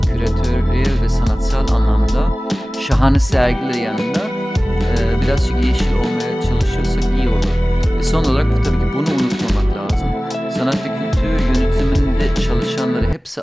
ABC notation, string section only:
X:1
M:4/4
L:1/8
Q:"Swing 16ths" 1/4=73
K:Em
V:1 name="String section" clef=bass
z8 | [E,G,B,f]8- | [E,G,B,f]8 | [C,E,A,E]8 |]